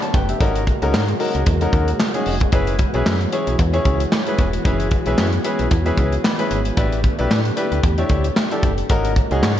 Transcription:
Already playing: D3 A3 B3 G4
0.02 C#5 A5, closed hi-hat
0.14 F#1 B4 G5, kick, closed hi-hat
0.29 G4 E5, closed hi-hat
0.40 G#1 C#3 G#3 A#3 C#4 D#4 F#4 A#4, kick, closed hi-hat
0.56 closed hi-hat
0.67 kick, closed hi-hat
0.82 C#2 C#4 D#4 F#4 A#4, closed hi-hat
0.94 G#2, snare, clap
1.08 closed hi-hat
1.20 C#4 D#4 F#4 A#4, open hi-hat
1.35 C#2, closed hi-hat
1.46 E2, kick, closed hi-hat
1.61 C#4 D#4 F#4 A#4, closed hi-hat
1.73 D#2, kick, closed hi-hat
1.88 closed hi-hat
2.00 snare, clap
2.14 C#4 D#4 F#4 G#4, closed hi-hat
2.26 F1, open hi-hat
2.40 kick, closed hi-hat
2.52 F#1 E3 G#3 B3 C#4 E4 F#4 G#4 B4, kick, closed hi-hat
2.67 closed hi-hat
2.79 kick, closed hi-hat
2.94 B1 C#4 E4 G#4 B4, closed hi-hat
3.06 F#2, snare, clap
3.21 closed hi-hat
3.32 C#4 E4 G#4 C#5, closed hi-hat
3.47 B1, closed hi-hat
3.59 E2, kick, closed hi-hat
3.73 C#4 E4 G#4 C#5, closed hi-hat
3.85 C#2, kick, closed hi-hat
4.00 closed hi-hat
4.12 snare, clap
4.27 C#4 E4 G#4 B4, closed hi-hat
4.38 E1, kick, closed hi-hat
4.53 closed hi-hat
4.64 F#1 C#4 E4 G#4 B4, kick, closed hi-hat
4.80 closed hi-hat
4.91 kick, closed hi-hat
5.06 B1 C#4 E4 G#4 B4, closed hi-hat
5.18 F#2, snare, clap
5.33 closed hi-hat
5.44 C#4 E4 G#4 B4, closed hi-hat
5.59 B1, closed hi-hat
5.71 E2, kick, closed hi-hat
5.86 C#4 E4 G#4 B4, closed hi-hat
5.97 C#2, kick, closed hi-hat
6.12 closed hi-hat
6.24 B5, snare, clap
6.39 C#4 E4 G#4 B4, closed hi-hat
6.51 G#1, closed hi-hat
6.65 closed hi-hat
6.77 A1 D3 A3 D4 E4 G4 B4, kick, closed hi-hat
6.92 closed hi-hat
7.04 kick, closed hi-hat
7.18 B1 D4 E4 G4 B4, closed hi-hat
7.31 A2, snare, clap
7.45 closed hi-hat
7.57 D4 E4 G4 B4, closed hi-hat
7.72 D2, closed hi-hat
7.83 E2, kick, closed hi-hat
7.98 D4 E4 G4 C#5, closed hi-hat
8.09 D2, kick, closed hi-hat
8.24 closed hi-hat
8.36 snare, clap
8.51 D4 E4 G4 A4, closed hi-hat
8.63 F#1, kick, closed hi-hat
8.78 closed hi-hat
8.90 G#1 C#3 G#3 A#3 C#4 D#4 F#4 A#4, kick, closed hi-hat
9.05 closed hi-hat
9.16 kick, closed hi-hat
9.31 C#2 C#4 D#4 F#4 G#4, closed hi-hat
9.43 G#2, snare, clap

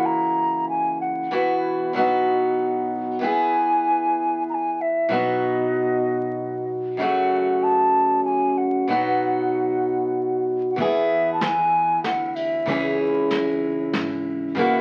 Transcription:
Already playing: C#3 E3 A#3 E4 F#4
0.06 A#5
0.69 G#5
1.01 F#5
1.31 B2 E3 B3 E4 F#4
1.93 B2 F#3 B3
1.97 D#4 F#4
3.19 E3 B3 E4 G#5
3.24 G#4
4.50 A#5
4.54 G#5
4.81 E5
5.09 B2 F#3 B3
5.13 D#4 F#4 D#5
6.97 F#2 C#3 F#3 A3 F#5
7.01 C#4 F#4
7.63 A5
8.25 G#5
8.58 F#5
8.88 B2 F#3 B3 D#4
8.93 F#4
10.70 F#5
10.76 E2 E3 B3 E4 E5, kick, ride
10.81 G#4
11.33 A5
11.41 G#5, snare, ride
12.04 D2 F#5, snare, ride
12.28 F#5
12.35 E5, ride
12.66 C#2 C#3 E3 C#4 E4, kick, ride
12.70 G#4
13.31 snare, ride
13.93 G#1, snare, ride
14.55 C#2 C#3 E3 A#3 F#5, kick, ride
14.59 E4 F#4

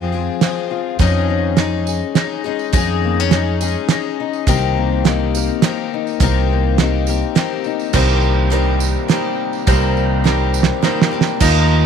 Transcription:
Already playing: F2 F3 G#3 C4 F4 G#4
0.12 F3 G#3 C4 G#4
0.41 F3 G#3 C4 G#4, snare, closed hi-hat
0.71 F4
0.99 F2 D#3 F3 G#3 C#4 D#4 G#4, kick, closed hi-hat, tambourine
1.30 C#4
1.57 F3 G#3 C#4 D#4 G#4, snare, closed hi-hat
1.87 G#4, tambourine
2.15 F3 G#3 C#4 D#4 G#4, snare, closed hi-hat
2.44 G#3 C#4 D#4 G#4
2.59 tambourine
2.73 F2 D#3 G#3 C#4 D#4 G#4, kick, closed hi-hat, tambourine
2.77 G#4
3.04 A#3
3.20 C#4
3.31 F3 G#3 C#4 D#4 G#4, snare, closed hi-hat
3.61 G#3 C#4 D#4 G#4, tambourine
3.89 F3 G#3 C#4 D#4 G#4, snare, closed hi-hat
4.20 D#4
4.33 tambourine
4.47 C2 C3 D#3 A#3 C4 G4 A#4, kick, closed hi-hat, tambourine
4.77 A#3
5.04 D#3 G3 A#3 C4 D#4 G4, snare, closed hi-hat
5.35 A#4, tambourine
5.62 D#3 G3 A#3 C4 G4, snare, closed hi-hat
5.94 D#4
6.07 tambourine
6.20 C2 C3 D#3 A#3 C4 G4 A#4, kick, closed hi-hat, tambourine
6.53 A#3
6.78 D#3 G3 A#3 C4 D#4 G4, snare, closed hi-hat, tambourine
7.07 A#3 C4 G4 A#4, tambourine
7.35 D#3 G3 A#3 C4 G4, snare, closed hi-hat
7.64 D#4, tambourine
7.80 tambourine
7.93 C2 C3 D#3 G3 A#3 C4 D#4 G4 A#4 C5, kick, crash, tambourine
8.08 tambourine
8.23 tambourine
8.50 D#3 G3 A#3 C4 D#4 G4 A#4 C5, closed hi-hat
8.80 tambourine
9.08 D#3 G3 A#3 C4 D#4 G4 A#4 C5, snare, closed hi-hat, tambourine
9.53 tambourine
9.67 C2 C3 D#3 G3 A#3 C4 D#4 G4 A#4 C5, kick, closed hi-hat, tambourine
9.82 tambourine
9.97 tambourine
10.24 D#3 G3 A#3 C4 D#4 G4 A#4 C5, snare
10.54 tambourine
10.63 snare
10.82 D#3 G3 A#3 C4 D#4 G4 A#4 C5, snare, tambourine
11.02 snare
11.11 A#3 C4 G4
11.21 snare
11.27 tambourine
11.40 D#2 D#3 F3 A#3 D#4 F4 A#4 D#5, kick, crash, tambourine

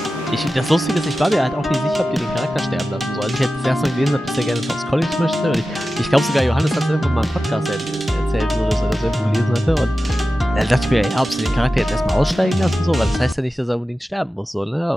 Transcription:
Already playing: D#3 A#3 D4 D#4 F4 G4 G#4 A#4 D#5 F5 G#5, downlifter
0.05 G4 G5, closed hi-hat
0.27 F4 F5
0.47 G4 G5, snare, clap, closed hi-hat
0.68 G#4 G#5, closed hi-hat
0.89 G4 G5, closed hi-hat
0.96 closed hi-hat
1.04 closed hi-hat
1.11 closed hi-hat
1.18 closed hi-hat
1.25 closed hi-hat
1.32 C3 G#3 F4 F5, closed hi-hat
1.64 D#4 D#5
1.74 D#4 D#5, closed hi-hat
1.95 F4 F5, closed hi-hat
2.16 D#4 D#5, snare, clap, closed hi-hat
2.37 F4 F5, closed hi-hat
2.58 G4 G5, closed hi-hat
2.80 closed hi-hat
3.01 A#3 D4 G4 G5, closed hi-hat
3.22 closed hi-hat
3.29 closed hi-hat
3.33 G#4 G#5, closed hi-hat
3.43 G4 G5, closed hi-hat
3.64 F4 F5
3.85 G4 G5, snare, clap, closed hi-hat
4.06 G#4 G#5, closed hi-hat
4.28 G4 G5, closed hi-hat
4.35 closed hi-hat
4.42 closed hi-hat
4.49 closed hi-hat
4.56 closed hi-hat
4.63 closed hi-hat
4.69 D#3 G#3 F4 F5, closed hi-hat
5.02 D#4 D#5, snare
5.12 D#4 D#5, closed hi-hat
5.33 F4 F5, closed hi-hat
5.54 snare, clap, closed hi-hat
5.75 G4 G5, closed hi-hat
5.81 closed hi-hat
5.87 closed hi-hat
5.92 closed hi-hat
5.96 G#4 G#5, closed hi-hat
6.17 A#3 A#4, open hi-hat
6.38 D#2 D#3 D4 G4 G5, closed hi-hat
6.60 D#3, closed hi-hat
6.67 G#4, closed hi-hat
6.71 D#3 G#5, closed hi-hat
6.81 G4 G5, closed hi-hat
7.02 D#2 F4 F5
7.23 G4 G5, snare, clap, closed hi-hat
7.44 D#3 G#4 G#5, closed hi-hat
7.66 G4 G5, closed hi-hat
7.73 closed hi-hat
7.80 closed hi-hat
7.87 closed hi-hat
7.94 closed hi-hat
8.01 closed hi-hat
8.08 G#1 C3 G#3 F4 F5, closed hi-hat
8.40 D#4 D#5
8.50 D#4 D#5, closed hi-hat
8.71 G#1 F4 F5, closed hi-hat
8.92 D#4 D#5, snare, clap, closed hi-hat
9.13 G#2 F4 F5, closed hi-hat
9.35 G4 G5, closed hi-hat
9.56 closed hi-hat
9.67 G#1
9.77 A#1 A#3 D4 G4 G5, closed hi-hat
9.98 closed hi-hat
10.05 closed hi-hat
10.09 A#1 G#4 G#5, closed hi-hat
10.19 G4 G5, closed hi-hat
10.40 A#1 F4 F5
10.61 G4 G5, snare, clap, closed hi-hat
10.82 G#4 G#5, closed hi-hat
11.04 G4 G5, closed hi-hat
11.11 closed hi-hat
11.18 closed hi-hat
11.25 closed hi-hat
11.32 closed hi-hat
11.39 closed hi-hat
11.45 F1 D#3 G#3 F4 F5, closed hi-hat
11.78 D#4 D#5, snare
11.88 D#4 D#5, closed hi-hat
12.09 F1 F4 F5, closed hi-hat
12.30 snare, clap, closed hi-hat
12.51 F2 G4 G5, closed hi-hat
12.57 closed hi-hat
12.63 closed hi-hat
12.68 closed hi-hat
12.72 G#4 G#5, closed hi-hat
12.93 C2 A#3 A#4, open hi-hat
13.05 F1
13.14 D#2 D#3 G4 D5 G5

